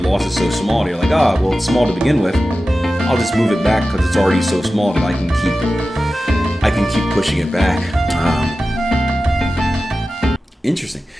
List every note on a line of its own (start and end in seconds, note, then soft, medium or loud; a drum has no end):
0.04 0.57 A#1 medium
0.04 bombo low medium
0.04 bombo rim medium
0.04 high timbale medium
0.04 long guiro medium
0.20 0.26 D4 medium
0.20 0.26 F4 medium
0.20 0.26 A#4 medium
0.36 0.60 D4 medium
0.36 0.60 F4 medium
0.36 0.60 A#4 medium
0.36 bombo rim medium
0.36 high conga medium
0.36 high timbale medium
0.36 short guiro medium
0.53 bombo rim medium
0.53 high timbale medium
0.53 short guiro medium
0.69 0.83 D2 medium
0.69 bombo rim medium
0.69 high timbale medium
0.69 long guiro medium
1.02 1.29 F2 medium
1.02 1.20 D4 medium
1.02 1.20 F4 medium
1.02 1.20 A#4 medium
1.02 bombo low medium
1.02 bombo rim medium
1.02 high conga medium
1.02 high timbale medium
1.02 short guiro medium
1.19 bombo rim medium
1.19 high timbale medium
1.19 short guiro medium
1.35 1.88 A#1 medium
1.35 bombo low medium
1.35 bombo rim medium
1.35 high timbale medium
1.35 long guiro medium
1.52 1.58 D4 medium
1.52 1.58 F4 medium
1.52 1.58 A#4 medium
1.68 1.91 D4 medium
1.68 1.92 F4 medium
1.68 1.92 A#4 medium
1.68 bombo rim medium
1.68 high conga medium
1.68 high timbale medium
1.68 short guiro medium
1.84 bombo rim medium
1.84 short guiro medium
2.01 2.15 D2 medium
2.01 bombo rim medium
2.01 high timbale medium
2.01 long guiro medium
2.18 low timbale medium
2.33 2.61 F2 medium
2.33 2.51 D4 medium
2.33 2.51 F4 medium
2.33 2.52 A#4 medium
2.33 bombo low medium
2.33 bombo rim medium
2.33 high conga medium
2.33 short guiro medium
2.51 bombo rim medium
2.51 low timbale medium
2.51 short guiro medium
2.67 3.20 F2 medium
2.67 2.98 C5 medium
2.67 bombo low medium
2.67 bombo rim medium
2.67 high timbale medium
2.67 long guiro medium
2.84 2.89 C4 medium
2.84 2.89 F4 medium
2.84 2.90 A4 medium
2.98 3.23 C4 medium
2.98 3.23 F4 medium
2.98 3.23 A4 medium
2.98 3.33 F5 loud
2.98 bombo rim medium
2.98 high conga medium
2.98 high timbale medium
2.98 short guiro medium
3.16 bombo rim medium
3.16 high timbale medium
3.16 short guiro medium
3.32 3.46 A2 medium
3.32 3.49 E5 loud
3.32 bombo rim medium
3.32 high timbale medium
3.32 long guiro medium
3.48 3.95 D5 medium
3.48 high conga medium
3.65 3.92 C2 medium
3.65 3.83 C4 medium
3.65 3.83 F4 medium
3.65 3.83 A4 medium
3.65 bombo low medium
3.65 bombo rim medium
3.65 high conga medium
3.65 high timbale medium
3.65 short guiro medium
3.82 bombo rim medium
3.82 high timbale medium
3.82 short guiro medium
3.97 4.51 F2 medium
3.97 4.59 C5 medium
3.97 bombo low medium
3.97 bombo rim medium
3.97 high timbale medium
3.97 long guiro medium
4.14 4.21 C4 medium
4.14 4.21 F4 medium
4.14 4.21 A4 medium
4.14 low conga medium
4.30 4.54 C4 medium
4.30 4.54 F4 medium
4.30 4.54 A4 medium
4.30 bombo rim medium
4.30 high conga medium
4.30 high timbale medium
4.30 short guiro medium
4.47 bombo rim medium
4.47 high timbale medium
4.47 short guiro medium
4.64 4.78 A2 medium
4.64 bombo rim medium
4.64 high timbale medium
4.64 long guiro medium
4.80 high conga medium
4.96 5.24 C2 medium
4.96 5.14 C4 medium
4.96 5.14 F4 medium
4.96 5.14 A4 medium
4.96 5.12 A5 medium
4.96 bombo low medium
4.96 bombo rim medium
4.96 high conga medium
4.96 low conga medium
4.96 high timbale medium
4.96 short guiro medium
5.12 5.28 D5 medium
5.12 bombo rim medium
5.12 high timbale medium
5.12 short guiro medium
5.29 5.83 A#1 medium
5.29 5.61 D5 loud
5.29 bombo low medium
5.29 bombo rim medium
5.29 high timbale medium
5.29 long guiro medium
5.45 5.52 D4 medium
5.45 5.52 F4 soft
5.45 5.52 A#4 medium
5.61 5.85 D4 medium
5.61 5.85 F4 medium
5.61 5.97 A4 medium
5.61 5.86 A#4 medium
5.61 bombo rim medium
5.61 high conga medium
5.61 high timbale medium
5.61 short guiro medium
5.79 bombo rim medium
5.79 high timbale medium
5.79 short guiro medium
5.95 6.09 D2 medium
5.95 6.11 A#4 medium
5.95 bombo rim medium
5.95 high timbale medium
5.95 long guiro medium
6.12 6.58 C5 loud
6.28 6.55 F2 medium
6.28 6.46 D4 medium
6.28 6.46 F4 medium
6.28 6.46 C5 medium
6.28 bombo low medium
6.28 bombo rim medium
6.28 high conga medium
6.28 high timbale medium
6.28 low timbale medium
6.28 short guiro medium
6.44 bombo rim medium
6.44 high timbale medium
6.44 short guiro medium
6.61 7.15 A#1 loud
6.61 7.23 D5 medium
6.61 bombo low medium
6.61 bombo rim medium
6.61 high timbale medium
6.61 long guiro medium
6.77 6.83 D4 medium
6.77 6.84 F4 medium
6.77 6.84 A#4 medium
6.94 7.17 D4 medium
6.94 7.18 F4 medium
6.94 7.18 A#4 medium
6.94 bombo rim medium
6.94 high conga medium
6.94 high timbale medium
6.94 short guiro medium
7.11 bombo rim medium
7.11 high timbale medium
7.11 short guiro medium
7.27 7.41 D2 medium
7.27 bombo rim medium
7.27 high timbale medium
7.27 long guiro medium
7.44 high conga medium
7.59 7.87 F2 medium
7.59 7.77 D4 medium
7.59 7.77 F4 medium
7.59 7.78 A#4 medium
7.59 bombo low medium
7.59 bombo rim medium
7.59 high conga medium
7.59 low conga medium
7.59 high timbale medium
7.59 short guiro medium
7.77 bombo rim medium
7.77 high timbale medium
7.77 short guiro medium
7.93 8.46 F1 medium
7.93 8.24 F5 loud
7.93 bombo low medium
7.93 bombo rim medium
7.93 high timbale medium
7.93 long guiro medium
8.08 8.15 C4 medium
8.08 8.15 F4 medium
8.08 8.15 A4 medium
8.25 8.48 C4 medium
8.25 8.49 F4 medium
8.25 8.49 A4 medium
8.25 8.57 A5 loud
8.25 bombo rim medium
8.25 high conga medium
8.25 high timbale medium
8.25 short guiro medium
8.43 bombo rim medium
8.43 high timbale medium
8.43 short guiro medium
8.59 8.72 A1 medium
8.59 8.76 G5 medium
8.59 bombo rim medium
8.59 high timbale medium
8.59 long guiro medium
8.75 9.24 F5 medium
8.75 high conga medium
8.91 9.19 C2 medium
8.91 9.09 C4 medium
8.91 9.09 F4 medium
8.91 9.09 A4 medium
8.91 bombo low medium
8.91 bombo rim medium
8.91 high conga medium
8.91 high timbale medium
8.91 short guiro medium
9.08 bombo rim medium
9.08 high timbale medium
9.08 short guiro medium
9.24 9.78 F1 medium
9.24 9.56 F5 loud
9.24 bombo low medium
9.24 bombo rim medium
9.24 high timbale medium
9.24 long guiro medium
9.41 9.47 C4 medium
9.41 9.47 F4 soft
9.41 9.47 A4 medium
9.41 low conga medium
9.57 9.80 C4 medium
9.57 9.80 F4 medium
9.57 9.81 A4 medium
9.57 9.92 A5 loud
9.57 bombo rim medium
9.57 high conga medium
9.57 high timbale medium
9.57 short guiro medium
9.74 bombo rim medium
9.74 high timbale medium
9.74 short guiro medium
9.90 10.04 A1 medium
9.90 10.06 G5 medium
9.90 bombo rim medium
9.90 high timbale medium
9.90 long guiro medium
10.08 10.36 F5 medium
10.23 10.36 A1 medium
10.23 10.36 C4 medium
10.23 10.36 F4 medium
10.23 10.36 A4 medium
10.23 bombo low medium
10.23 bombo rim medium
10.23 high conga medium
10.23 low conga medium
10.23 high timbale medium
10.23 low timbale medium
10.23 short guiro medium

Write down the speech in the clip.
loss is so small and you're like, ah, oh, well, it's small to begin with. I'll just move it back because it's already so small that I can keep I can keep pushing it back. Um, interesting.